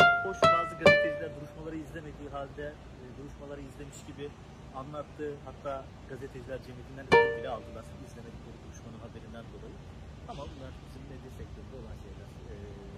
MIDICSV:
0, 0, Header, 1, 3, 480
1, 0, Start_track
1, 0, Tempo, 500000
1, 11910, End_track
2, 0, Start_track
2, 0, Title_t, "Koto"
2, 0, Program_c, 0, 107
2, 0, Note_on_c, 0, 70, 58
2, 0, Note_on_c, 0, 74, 60
2, 0, Note_on_c, 0, 77, 62
2, 419, Note_on_c, 0, 76, 56
2, 476, Note_off_c, 0, 77, 0
2, 596, Note_off_c, 0, 70, 0
2, 757, Note_off_c, 0, 74, 0
2, 830, Note_on_c, 0, 74, 60
2, 1852, Note_off_c, 0, 76, 0
2, 3485, Note_off_c, 0, 74, 0
2, 6833, Note_on_c, 0, 74, 45
2, 9982, Note_off_c, 0, 74, 0
2, 11910, End_track
3, 0, Start_track
3, 0, Title_t, "Shamisen"
3, 0, Program_c, 1, 106
3, 3, Note_on_c, 1, 77, 51
3, 389, Note_off_c, 1, 77, 0
3, 408, Note_on_c, 1, 76, 52
3, 798, Note_off_c, 1, 76, 0
3, 822, Note_on_c, 1, 74, 48
3, 3480, Note_off_c, 1, 74, 0
3, 6844, Note_on_c, 1, 70, 55
3, 7315, Note_off_c, 1, 70, 0
3, 7315, Note_on_c, 1, 71, 55
3, 7497, Note_off_c, 1, 71, 0
3, 7497, Note_on_c, 1, 72, 55
3, 7680, Note_off_c, 1, 72, 0
3, 7680, Note_on_c, 1, 73, 55
3, 7862, Note_off_c, 1, 73, 0
3, 7862, Note_on_c, 1, 74, 55
3, 9994, Note_off_c, 1, 74, 0
3, 11910, End_track
0, 0, End_of_file